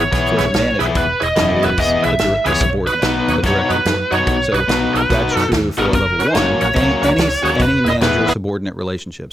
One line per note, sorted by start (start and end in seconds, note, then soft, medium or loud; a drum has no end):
0.00 0.77 C#5 medium
0.12 0.30 B1 loud
0.12 0.43 E3 medium
0.12 0.43 B3 medium
0.12 0.43 E4 medium
0.12 0.43 G#4 medium
0.12 kick loud
0.12 snare soft
0.12 closed hi-hat medium
0.37 0.49 B1 medium
0.37 0.45 E4 medium
0.37 0.45 G#4 medium
0.37 0.45 B4 medium
0.37 snare soft
0.37 closed hi-hat medium
0.54 0.71 B1 loud
0.54 snare loud
0.54 closed hi-hat medium
0.79 0.90 B1 medium
0.79 1.03 E3 medium
0.79 1.03 B3 medium
0.79 0.87 E4 loud
0.79 1.03 E4 medium
0.79 0.87 G#4 loud
0.79 1.03 G#4 medium
0.79 0.87 B4 loud
0.79 closed hi-hat medium
0.95 1.13 E1 medium
0.95 1.23 B4 loud
0.95 kick loud
0.95 closed hi-hat medium
1.20 1.32 E1 medium
1.20 1.28 E4 medium
1.20 1.28 G#4 medium
1.20 1.28 C#5 medium
1.20 1.65 D#5 loud
1.20 closed hi-hat medium
1.36 1.55 E1 medium
1.36 1.67 E3 medium
1.36 1.67 B3 medium
1.36 1.68 E4 medium
1.36 1.68 G#4 medium
1.36 snare loud
1.36 closed hi-hat medium
1.62 1.74 E1 medium
1.62 1.70 E4 medium
1.62 1.70 G#4 medium
1.62 1.79 B4 medium
1.62 1.70 C#5 medium
1.62 closed hi-hat medium
1.77 1.95 E1 loud
1.77 2.09 E3 medium
1.77 2.09 B3 medium
1.77 2.09 E4 medium
1.77 2.09 G#4 loud
1.77 2.03 D#5 loud
1.77 kick loud
1.77 closed hi-hat medium
2.02 2.15 B1 medium
2.02 2.11 E4 medium
2.02 2.11 G#4 medium
2.02 2.11 B4 medium
2.02 2.43 E5 loud
2.02 closed hi-hat medium
2.19 2.37 G#1 medium
2.19 snare loud
2.19 closed hi-hat medium
2.44 2.56 C#2 medium
2.44 2.62 E3 medium
2.44 2.61 B3 medium
2.44 2.53 E4 medium
2.44 2.61 E4 medium
2.44 2.53 G#4 medium
2.44 2.61 G#4 loud
2.44 2.53 B4 medium
2.44 2.60 C#5 loud
2.44 closed hi-hat medium
2.61 2.89 B1 medium
2.61 2.68 C#5 loud
2.61 kick loud
2.61 closed hi-hat medium
2.87 2.95 D#4 medium
2.87 2.95 F#4 medium
2.87 3.40 B4 loud
2.87 2.95 B4 medium
2.87 closed hi-hat medium
3.02 3.20 B1 medium
3.02 3.33 B2 medium
3.02 3.34 B3 medium
3.02 3.34 D#4 medium
3.02 3.34 F#4 medium
3.02 snare loud
3.02 closed hi-hat medium
3.28 3.38 D#2 medium
3.28 3.36 D#4 medium
3.28 3.36 F#4 medium
3.28 3.36 C#5 medium
3.28 closed hi-hat medium
3.43 3.61 F#2 medium
3.43 3.74 B2 medium
3.43 3.75 B3 medium
3.43 3.75 D#4 medium
3.43 3.75 F#4 loud
3.43 3.70 C#5 loud
3.43 kick loud
3.43 snare soft
3.43 closed hi-hat medium
3.69 3.80 F#2 medium
3.69 3.77 D#4 medium
3.69 3.77 F#4 medium
3.69 3.77 B4 medium
3.69 4.14 B4 loud
3.69 closed hi-hat medium
3.85 4.03 F#2 medium
3.85 snare loud
3.85 closed hi-hat medium
4.10 4.22 F#2 medium
4.10 4.35 B2 medium
4.10 4.35 B3 medium
4.10 4.19 D#4 medium
4.10 4.35 D#4 medium
4.10 4.19 F#4 medium
4.10 4.35 F#4 loud
4.10 4.19 C#5 loud
4.10 4.55 C#5 medium
4.10 closed hi-hat medium
4.27 4.45 B1 medium
4.27 kick loud
4.27 closed hi-hat medium
4.52 4.63 B1 medium
4.52 4.60 D#4 medium
4.52 4.60 F#4 medium
4.52 4.93 B4 loud
4.52 4.60 C#5 medium
4.52 closed hi-hat medium
4.67 4.85 B1 medium
4.67 4.99 B2 medium
4.67 4.99 B3 medium
4.67 5.00 D#4 medium
4.67 5.00 F#4 medium
4.67 snare loud
4.67 closed hi-hat medium
4.93 5.05 B1 medium
4.93 5.02 D#4 medium
4.93 5.02 F#4 medium
4.93 5.02 G#4 medium
4.93 5.37 B4 medium
4.93 closed hi-hat medium
5.10 5.28 B1 medium
5.10 5.41 B2 medium
5.10 5.41 B3 medium
5.10 5.41 D#4 medium
5.10 5.41 F#4 medium
5.10 kick loud
5.10 snare soft
5.10 closed hi-hat medium
5.36 5.46 F#2 medium
5.36 5.44 D#4 medium
5.36 5.44 F#4 medium
5.36 5.49 A4 medium
5.36 5.44 B4 medium
5.36 snare soft
5.36 closed hi-hat medium
5.52 5.69 D#2 loud
5.52 kick medium
5.52 snare loud
5.52 closed hi-hat medium
5.77 5.88 G#1 medium
5.77 5.94 B2 medium
5.77 5.93 B3 medium
5.77 5.86 D#4 medium
5.77 5.93 D#4 medium
5.77 5.93 F#4 medium
5.77 5.85 F#4 medium
5.77 5.85 A4 medium
5.77 5.84 A#4 medium
5.77 closed hi-hat medium
5.93 6.21 F#1 medium
5.93 6.21 A#4 medium
5.93 kick loud
5.93 closed hi-hat medium
6.19 6.27 C#4 medium
6.19 6.27 F#4 medium
6.19 6.27 A#4 medium
6.19 6.60 C#5 loud
6.19 closed hi-hat medium
6.34 6.52 F#1 medium
6.34 6.65 F#3 medium
6.34 6.66 A#3 medium
6.34 6.66 C#4 medium
6.34 6.66 F#4 medium
6.34 snare loud
6.34 closed hi-hat medium
6.61 6.72 A#1 medium
6.61 6.69 C#4 medium
6.61 6.69 F#4 medium
6.61 6.69 A#4 medium
6.61 7.63 C#5 loud
6.61 closed hi-hat medium
6.76 6.94 C#2 loud
6.76 7.07 F#3 medium
6.76 7.07 A#3 medium
6.76 7.07 C#4 medium
6.76 7.07 F#4 medium
6.76 kick loud
6.76 closed hi-hat medium
7.02 7.12 C#2 medium
7.02 7.10 C#4 medium
7.02 7.10 F#4 medium
7.02 7.10 A#4 medium
7.02 closed hi-hat medium
7.17 7.35 C#2 medium
7.17 snare loud
7.17 closed hi-hat medium
7.42 7.54 D#2 medium
7.42 7.60 F#3 medium
7.42 7.60 A#3 medium
7.42 7.51 C#4 loud
7.42 7.60 C#4 loud
7.42 7.51 F#4 medium
7.42 7.59 F#4 medium
7.42 7.51 G#4 loud
7.42 closed hi-hat medium
7.60 7.77 E1 medium
7.60 7.88 B4 medium
7.60 kick loud
7.60 closed hi-hat medium
7.84 7.95 E1 medium
7.84 7.92 B3 medium
7.84 7.92 E4 medium
7.84 7.93 G#4 medium
7.84 closed hi-hat medium
7.88 7.93 D#5 loud
8.00 8.18 E1 medium
8.00 8.32 E3 medium
8.00 8.32 B3 medium
8.00 8.32 E4 medium
8.00 8.32 G#4 medium
8.00 8.29 B4 medium
8.00 snare loud
8.00 closed hi-hat medium
8.26 8.35 E1 medium
8.26 8.34 B3 medium
8.26 8.34 E4 medium
8.26 8.35 G#4 medium
8.26 8.34 B4 medium
8.26 closed hi-hat medium